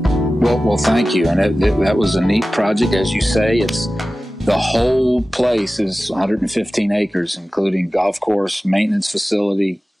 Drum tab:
HH |x-x-xxx-x-x-x-x-|x-x-xxx-x-x-x-x-|x-x-xxx-x-x-x-x-|
CP |----xx------x---|----x-------x---|----xx------x---|
BD |o-------o-------|o-------o-o-----|o-------o-------|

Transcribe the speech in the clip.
Well, well, thank you. And it, it, that was a neat project, as you say. It's the whole place is 115 acres, including golf course, maintenance facility,